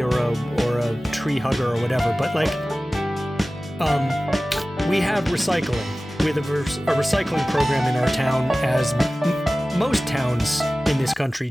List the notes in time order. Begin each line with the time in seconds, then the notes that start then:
Already playing: F#3 A3 C#4 F#4 A4
0.11 D2 D3 F#3 A3 C#4 F#4, kick, closed hi-hat
0.34 A3 C#4 F#4, closed hi-hat
0.58 D2 F#3 A3 C#4 F#4, kick, snare, closed hi-hat
0.81 A3 C#4 F#4, closed hi-hat
1.04 D2 D3 F#3 A3 C#4 F#4, kick, closed hi-hat
1.28 A3 C#4 F#4, closed hi-hat
1.52 G#1 F#3 A3 C#4 F#4, kick, snare, closed hi-hat
1.74 G1 G2 D3 E3 G3 B3 E4, closed hi-hat
1.99 G2 D3 E3 G3 B3 E4 F5, kick, closed hi-hat
2.22 E3 G3 B3 E4 F5, closed hi-hat
2.43 D2 E3 G3 B3 C#5, kick, snare, closed hi-hat
2.47 E4 D5
2.66 B3 E4 G#4, closed hi-hat
2.71 E3 G3 A4
2.92 G1 G2 D3 E3 G3 B3 E4 G4, kick, closed hi-hat
3.15 E3 G3 B3 E4, closed hi-hat
3.39 G1 E3 G3 B3 E4, kick, snare, closed hi-hat
3.63 closed hi-hat
3.86 G1 G2 D3 E3 G3 B3 E4 F5, kick, closed hi-hat
4.09 E3 G3 B3 E4 F5, closed hi-hat
4.28 C#5
4.33 G1 E3 G3 B3 E4 D5, kick, snare, closed hi-hat
4.52 G#4 A4
4.57 E3 G3 B3 E4, closed hi-hat
4.77 G1 G2 D3 D4 G4, kick, snare
4.81 E3 G3 B3 E4
4.92 snare
5.03 B1 E3 G3 B3 E4, kick
5.15 snare
5.25 A1 E3 G3 B3 E4, kick, snare
5.39 snare
5.50 G1, snare
5.62 snare
5.72 G1 G2 D3 E3 G3 B3 E4, kick, crash
5.96 E3 G3 B3 E4, closed hi-hat
6.09 snare, closed hi-hat
6.19 G1 G2 D3 E3 G3 B3 E4, kick, snare, closed hi-hat
6.42 G1 E3 G3 B3 E4, closed hi-hat
6.56 closed hi-hat
6.65 G1 E3 G3 B3 E4, kick, closed hi-hat
6.87 G2 D3 E3 G3 B3 E4 E5, closed hi-hat
7.12 E1 E3 G3 B3 E4, kick, snare
7.25 snare
7.34 G3 B3 E4 G5, snare
7.38 E3
7.49 snare
7.57 D2 D3 E3 A3 D4 E4 A5, kick, crash
7.79 D3 F#5
7.84 E3 A3 D4 E4, closed hi-hat
7.96 closed hi-hat
8.03 D3 E5
8.07 D2 E3 A3 D4 E4, kick, snare, closed hi-hat
8.27 D3 E3 E5
8.31 A3 D4 E4, closed hi-hat
8.50 D3 E3 C#5, kick
8.54 D2 A3 D4 E4, closed hi-hat
8.74 D3 E3 A3 D4 D5, closed hi-hat
8.79 E4
8.99 D3 E3 A3 D4 E4 E5, kick, snare, closed hi-hat
9.12 closed hi-hat
9.22 D3 E3 A3 D4 E4 D5, closed hi-hat
9.46 D2 D3 E3 A3 D4 E4 E5, kick, closed hi-hat
9.59 closed hi-hat
9.70 D3 E3 A3 D4 E4, closed hi-hat
9.93 D2 D3 E3 A3 D4 E4, kick, snare, closed hi-hat
10.17 D3 E3 A3 D4 E4, closed hi-hat
10.29 closed hi-hat
10.40 D2 D3 E3 A3 D4 E4, kick, closed hi-hat
10.52 closed hi-hat
10.60 D3 E3 E5, closed hi-hat
10.64 A3 D4 E4
10.86 D2 D3 E3 A3 D4 E4, kick, snare, closed hi-hat
11.08 G5, closed hi-hat